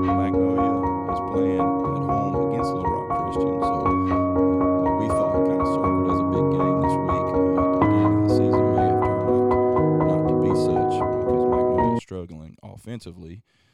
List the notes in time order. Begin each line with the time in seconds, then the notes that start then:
Already playing: F#2 C#6
0.08 F5 C#6
0.33 C#4 A#4
0.57 F5 C#6
0.83 A#5
1.08 F5 C#6
1.34 C#4 A#4
1.59 F5 C#6
1.84 C#3 C#6
2.09 F5 C#6
2.34 C#4 A#4
2.59 F5 C#6
2.85 A#5
3.10 F5 C#6
3.35 C#4 A#4
3.62 F5 C#6
3.85 F#2 C#6
4.11 D#5 C#6
4.36 C#4 A#4
4.61 D#5 C#6
4.86 A#5
5.10 D#5 C#6
5.34 C#4 A#4
5.59 D#5 C#6
5.84 F#2 C#6
6.09 D#5 C#6
6.34 C#3 A#4
6.59 D#5 C#6
6.84 A#5
7.09 D#5 C#6
7.34 C#4 A#4
7.57 D#5 C#6
7.81 G#2 B5
8.04 D#5 B5
8.29 B3 F#4
8.53 D#5 B5
8.78 F#5
9.02 D#5 B5
9.27 B3 F#4
9.51 D#5 B5
9.76 D#3 B5
10.00 D#5 B5
10.25 B3 F#4
10.50 D#5 B5
10.76 F#5
11.00 D#5 B5
11.26 B3 F#4
11.52 D#5 B5
11.78 A#2 A#5